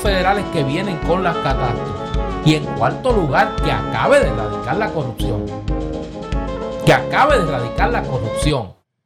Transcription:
0.05 0.32 F#2 medium
0.05 0.18 A3 soft
0.05 0.19 C#4 medium
0.05 kick medium
0.11 0.41 F#4 medium
0.20 snare soft
0.33 0.43 A3 medium
0.33 0.45 C#4 soft
0.33 snare soft
0.39 0.90 E4 medium
0.44 snare soft
0.54 0.81 C#2 medium
0.54 0.67 A3 medium
0.54 0.67 C#4 medium
0.54 snare soft
0.68 snare soft
0.82 0.90 A3 medium
0.82 snare soft
0.86 0.94 C#4 medium
0.86 1.10 F#4 medium
1.02 1.29 F#2 loud
1.02 1.13 A3 medium
1.02 1.16 C#4 soft
1.02 kick medium
1.02 snare soft
1.09 1.22 F#4 medium
1.09 1.12 G#4 medium
1.21 1.33 G#4 medium
1.31 1.39 A3 medium
1.31 1.41 C#4 medium
1.31 1.52 A4 loud
1.31 snare soft
1.50 1.87 C#2 loud
1.50 1.61 A3 medium
1.50 kick medium
1.56 1.65 C#4 medium
1.56 1.77 F#4 loud
1.63 snare soft
1.74 1.83 A3 medium
1.74 1.84 C#4 medium
1.74 snare soft
1.79 1.99 G#4 medium
1.84 snare soft
1.93 2.02 A3 medium
1.93 snare soft
1.98 2.06 C#4 medium
1.98 2.18 A4 medium
2.04 snare soft
2.13 2.42 F#2 medium
2.13 2.25 A3 medium
2.13 2.28 C#4 medium
2.13 2.64 F#4 medium
2.13 kick medium
2.29 snare soft
2.41 2.51 A3 medium
2.41 2.51 C#4 medium
2.41 snare soft
2.52 snare soft
2.61 2.90 C#2 medium
2.61 2.74 A3 medium
2.61 2.75 C#4 medium
2.61 snare soft
2.75 snare soft
2.88 2.97 A3 medium
2.88 2.99 C#4 medium
2.88 snare soft
3.09 3.38 F#2 medium
3.09 3.21 A3 medium
3.09 3.22 C#4 medium
3.09 3.31 G#4 medium
3.09 kick medium
3.09 snare soft
3.29 3.40 C5 medium
3.37 3.47 A3 medium
3.37 3.48 C#4 medium
3.37 4.06 A4 loud
3.37 snare soft
3.58 3.95 C#2 loud
3.58 3.69 A3 medium
3.58 3.70 C#4 medium
3.58 kick medium
3.70 snare soft
3.82 3.91 A3 medium
3.82 3.93 C#4 medium
3.93 snare soft
4.03 4.11 A3 medium
4.03 4.13 C#4 medium
4.03 4.28 C#5 medium
4.03 snare soft
4.12 snare soft
4.21 4.50 G#2 medium
4.21 4.33 G#3 medium
4.21 4.35 C4 medium
4.21 kick medium
4.26 4.74 G#4 medium
4.36 snare soft
4.50 4.59 G#3 medium
4.50 4.61 C4 medium
4.50 snare soft
4.61 snare soft
4.71 4.98 D#2 medium
4.71 4.84 G#3 medium
4.71 4.84 C4 medium
4.71 snare soft
4.86 snare soft
4.99 5.07 G#3 medium
4.99 5.09 C4 medium
4.99 snare soft
5.19 5.47 G#2 loud
5.19 5.30 G#3 medium
5.19 5.33 C4 medium
5.19 kick medium
5.19 snare soft
5.46 5.56 G#3 medium
5.46 5.58 C4 medium
5.46 snare soft
5.68 6.04 D#2 loud
5.68 5.79 G#3 medium
5.68 5.79 C4 medium
5.68 kick medium
5.79 snare soft
5.92 6.02 G#3 medium
5.92 6.01 C4 medium
5.92 snare soft
6.01 snare soft
6.10 6.21 G#3 medium
6.10 6.22 C4 medium
6.10 snare soft
6.21 6.45 A4 medium
6.21 snare soft
6.32 6.60 F#2 medium
6.32 6.45 A3 medium
6.32 6.44 C#4 medium
6.32 kick medium
6.46 6.59 C5 medium
6.46 snare soft
6.57 6.68 A3 medium
6.57 6.69 C#4 medium
6.57 6.64 A4 medium
6.57 snare soft
6.63 7.18 C5 medium
6.70 snare soft
6.80 7.08 C#2 medium
6.80 6.93 A3 medium
6.80 6.92 C#4 medium
6.80 snare soft
6.97 snare soft
7.09 7.19 A3 medium
7.09 7.18 C#4 medium
7.09 snare soft
7.19 7.42 D#5 medium
7.19 snare soft
7.29 7.57 F#2 medium
7.29 7.42 A3 medium
7.29 7.41 C#4 medium
7.29 kick medium
7.29 snare soft
7.44 7.88 C#5 medium
7.44 snare soft
7.58 7.67 A3 medium
7.58 7.67 C#4 medium
7.58 snare soft
7.78 8.13 C#2 loud
7.78 7.89 A3 medium
7.78 7.90 C#4 medium
7.78 kick medium
7.90 snare soft
8.02 8.14 A3 medium
8.02 8.12 C#4 medium
8.02 8.22 C5 medium
8.02 snare soft
8.12 snare soft
8.21 8.31 A3 medium
8.21 8.30 C#4 soft
8.21 8.51 C#5 medium
8.21 snare soft
8.33 snare soft
8.42 8.51 F#2 medium
8.42 8.51 A3 medium
8.42 8.51 C#4 medium
8.42 kick medium

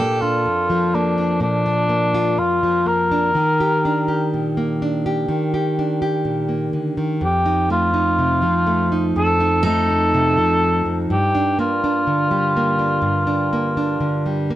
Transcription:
0.00 0.46 A#2 medium
0.00 0.94 A#3 soft
0.00 0.22 D4 soft
0.00 0.23 G4 medium
0.00 2.59 A4 medium
0.21 1.17 D4 soft
0.21 0.96 F4 medium
0.46 1.42 F2 soft
0.70 2.62 F3 soft
0.94 1.88 A#3 soft
0.94 1.41 D4 medium
1.18 1.65 D4 soft
1.40 2.38 A#2 medium
1.40 2.41 D4 medium
1.66 3.10 D4 soft
1.89 2.84 A#3 soft
2.14 3.35 F4 soft
2.38 3.35 F2 medium
2.38 2.89 F4 medium
2.63 3.30 F3 soft
2.86 3.29 A#3 soft
2.86 4.32 A#4 medium
3.11 3.30 D4 soft
3.35 5.27 D#3 medium
3.60 4.07 G4 medium
3.85 4.81 D4 soft
4.08 5.05 G4 soft
4.34 5.29 A#2 soft
4.57 6.47 A#3 medium
4.82 5.78 D4 soft
5.06 5.53 G4 medium
5.29 6.96 D#3 medium
5.54 6.01 G4 medium
5.79 7.17 D4 medium
6.02 7.16 G4 soft
6.25 6.73 A#2 medium
6.49 7.15 A#3 soft
6.73 6.97 D3 soft
6.97 7.22 D#3 soft
7.21 9.15 F2 medium
7.21 7.68 G4 medium
7.46 7.93 D#4 soft
7.70 8.65 A3 soft
7.70 9.12 F4 medium
7.94 8.91 D#4 soft
8.19 8.43 C3 medium
8.42 10.37 F3 soft
8.67 9.63 A3 soft
8.92 9.39 D#4 soft
9.16 10.84 F2 medium
9.16 9.61 A4 medium
9.40 9.88 D#4 soft
9.63 11.04 A3 soft
9.63 11.54 D#4 medium
9.63 11.06 A4 medium
9.90 11.05 D#4 soft
10.14 10.37 C3 medium
10.37 11.13 F3 soft
10.85 11.09 F2 soft
11.10 13.01 G2 medium
11.10 11.56 G4 medium
11.35 11.83 D4 soft
11.59 12.56 A#3 soft
11.59 14.48 F4 medium
11.84 12.79 D4 soft
12.07 13.99 D3 soft
12.31 14.25 G3 soft
12.57 13.52 A#3 soft
12.79 13.27 D4 soft
13.02 14.56 G2 medium
13.27 13.77 D4 soft
13.53 14.50 A#3 soft
13.77 14.56 D4 soft
14.00 14.56 D3 medium
14.26 14.56 G3 soft
14.50 14.56 A#3 soft

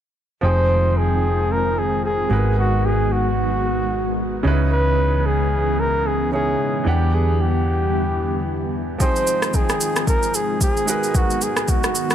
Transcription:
0.41 2.27 F1 medium
0.41 2.29 D#3 medium
0.41 2.26 F3 medium
0.41 6.82 G#3 medium
0.41 2.26 C4 medium
0.41 2.29 C4 medium
0.41 2.27 D#4 medium
0.41 2.29 F4 medium
0.41 0.99 C5 loud
0.41 2.28 G5 medium
0.45 2.28 G#4 medium
0.98 1.53 G#4 medium
1.52 1.80 A#4 loud
1.78 2.05 G#4 medium
2.05 2.54 G#4 medium
2.29 4.41 G#1 medium
2.29 4.43 D#3 medium
2.29 4.40 G#3 medium
2.29 4.43 B3 medium
2.29 4.41 D#4 medium
2.29 4.43 F#4 medium
2.29 4.41 F#4 medium
2.29 4.42 A#4 medium
2.33 4.42 B4 medium
2.59 2.87 F#4 medium
2.85 3.14 G#4 medium
3.12 4.46 F#4 medium
4.43 6.55 C#2 medium
4.43 6.28 C#3 medium
4.43 6.84 C#3 medium
4.43 6.84 E3 medium
4.43 8.96 B3 medium
4.43 6.28 C#4 medium
4.43 6.29 D#4 medium
4.43 6.29 E4 medium
4.47 6.30 B4 medium
4.72 5.27 B4 loud
5.26 5.81 G#4 medium
5.80 6.08 A#4 loud
6.07 6.33 G#4 medium
6.31 6.86 C#3 soft
6.31 6.86 C#4 soft
6.31 6.86 D#4 soft
6.31 6.86 E4 soft
6.31 6.89 G#4 medium
6.31 6.87 C#5 medium
6.84 8.97 E2 medium
6.84 8.98 D3 medium
6.84 8.95 E3 medium
6.84 8.98 G3 medium
6.84 8.96 B3 medium
6.84 8.96 D4 medium
6.84 8.98 E4 medium
6.84 7.16 G4 medium
6.84 8.97 F#5 medium
6.88 8.97 G4 medium
7.14 7.42 G#4 medium
7.41 8.74 G4 medium
8.98 10.86 D#3 medium
8.98 10.83 F3 medium
8.98 12.15 G#3 medium
8.98 10.84 C4 medium
8.98 10.86 C4 medium
8.98 10.84 D#4 medium
8.98 10.86 F4 medium
8.98 9.57 C5 loud
8.98 10.85 G5 medium
8.98 kick loud
8.98 shaker medium
9.03 10.85 G#4 medium
9.16 shaker medium
9.27 shaker medium
9.42 cross-stick medium
9.42 shaker medium
9.53 10.08 G#4 loud
9.53 kick medium
9.53 shaker medium
9.69 cross-stick medium
9.69 shaker medium
9.81 shaker loud
9.96 cross-stick medium
9.96 shaker medium
10.07 10.37 A#4 loud
10.07 kick loud
10.07 shaker medium
10.23 shaker medium
10.34 10.62 G#4 medium
10.34 shaker medium
10.61 11.17 G#4 loud
10.61 kick medium
10.61 shaker medium
10.77 shaker soft
10.86 12.15 D#3 medium
10.86 12.15 G#3 medium
10.86 12.15 B3 medium
10.86 12.15 D#4 medium
10.86 12.15 F#4 medium
10.86 12.15 A#4 medium
10.86 shaker loud
10.90 12.15 B4 medium
11.03 shaker medium
11.15 11.44 F#4 medium
11.15 kick loud
11.15 shaker medium
11.30 shaker medium
11.41 11.71 G#4 medium
11.41 shaker medium
11.57 cross-stick medium
11.57 shaker medium
11.68 12.15 F#4 medium
11.68 kick medium
11.68 shaker medium
11.84 cross-stick medium
11.84 shaker medium
11.95 shaker loud
12.10 cross-stick medium
12.10 shaker soft

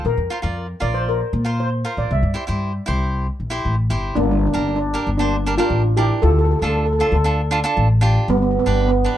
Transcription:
0.05 0.14 A#1 medium
0.05 0.85 A#4 medium
0.17 0.27 F2 medium
0.30 0.38 F4 medium
0.30 0.38 A#4 medium
0.30 0.39 C5 medium
0.42 0.72 F2 medium
0.42 0.66 F4 medium
0.42 0.66 A#4 medium
0.42 0.66 D5 medium
0.80 1.21 A#1 medium
0.80 1.19 F4 medium
0.80 1.20 A#4 medium
0.80 1.20 D5 medium
0.80 0.87 D5 medium
0.94 1.00 C5 medium
1.09 1.61 A#4 medium
1.33 1.82 A#2 medium
1.45 1.68 F4 medium
1.45 1.69 A#4 medium
1.45 1.69 C5 medium
1.60 1.95 C5 medium
1.85 2.10 F4 medium
1.85 2.11 A#4 medium
1.85 2.11 C5 medium
1.97 2.07 A#1 medium
1.97 2.11 D5 medium
2.11 2.20 C2 medium
2.11 3.62 E5 medium
2.23 2.33 G2 medium
2.34 2.43 E4 medium
2.34 2.43 G4 medium
2.34 2.43 C5 medium
2.47 2.78 G2 medium
2.47 2.71 E4 medium
2.47 2.72 G4 medium
2.47 2.72 C5 medium
2.86 3.27 C2 medium
2.86 3.26 E4 medium
2.86 3.26 G4 medium
2.86 3.26 C5 medium
3.40 3.63 A#1 medium
3.50 3.74 E4 medium
3.50 3.75 G4 medium
3.50 3.75 C5 medium
3.65 3.88 A1 medium
3.90 4.14 G1 medium
3.90 4.16 E4 medium
3.90 4.16 G4 medium
3.90 4.17 C5 medium
4.15 4.46 G1 medium
4.15 4.23 A#3 medium
4.15 4.22 D4 loud
4.23 4.30 D4 medium
4.31 4.38 D4 medium
4.39 4.45 D4 medium
4.46 4.52 D4 medium
4.53 4.94 G1 medium
4.53 4.58 D4 medium
4.53 4.78 D4 medium
4.53 4.78 G4 medium
4.53 4.78 A#4 medium
4.59 4.67 D4 medium
4.68 4.75 D4 medium
4.76 4.83 D4 medium
4.94 5.09 D4 medium
4.94 5.10 G4 medium
4.94 5.10 A#4 medium
5.07 5.56 G1 medium
5.18 5.55 A#3 medium
5.18 5.58 D4 medium
5.18 5.35 D4 medium
5.18 5.35 G4 medium
5.18 5.36 C5 medium
5.46 5.54 D4 medium
5.46 5.54 G4 medium
5.46 5.54 A#4 medium
5.57 5.81 D4 medium
5.57 5.94 D4 medium
5.57 5.97 F4 loud
5.57 5.82 G4 medium
5.57 5.82 A#4 medium
5.70 6.09 A1 medium
5.97 6.23 D4 medium
5.97 6.09 E4 medium
5.97 6.08 G4 medium
5.97 6.23 G4 medium
5.97 6.23 A#4 medium
6.22 6.52 D2 loud
6.22 6.30 F4 medium
6.22 6.29 A4 medium
6.30 6.37 A4 medium
6.39 6.44 A4 medium
6.45 6.50 A4 medium
6.51 6.58 A4 medium
6.59 7.00 D2 medium
6.59 6.85 D4 medium
6.59 6.85 F4 medium
6.59 6.66 A4 medium
6.64 6.86 A4 medium
6.69 6.75 A4 medium
6.77 6.83 A4 medium
6.86 6.91 A4 medium
6.93 6.98 A4 medium
6.99 7.15 D4 medium
6.99 7.15 F4 medium
6.99 7.05 A4 medium
6.99 7.15 A4 medium
7.07 7.13 A4 medium
7.12 7.61 D2 medium
7.12 7.20 A4 medium
7.24 7.40 D4 medium
7.24 7.41 F4 medium
7.24 7.41 A4 medium
7.51 7.59 D4 medium
7.51 7.59 F4 medium
7.51 7.59 A4 medium
7.64 7.87 D4 medium
7.64 7.87 F4 medium
7.64 7.87 A4 medium
7.77 8.16 A1 medium
8.01 8.27 D4 medium
8.01 8.28 F4 medium
8.01 8.28 G4 medium
8.28 8.57 G1 medium
8.28 8.36 G3 medium
8.28 8.36 B3 loud
8.37 8.41 B3 medium
8.42 8.49 B3 medium
8.51 8.57 B3 medium
8.59 8.63 B3 medium
8.65 9.05 G1 medium
8.65 8.71 B3 medium
8.65 8.89 D4 medium
8.65 8.90 G4 medium
8.65 8.90 B4 medium
8.72 8.79 B3 medium
8.80 8.87 B3 medium
8.88 8.95 B3 medium
9.04 9.17 D4 medium
9.04 9.17 G4 medium
9.04 9.17 B4 medium

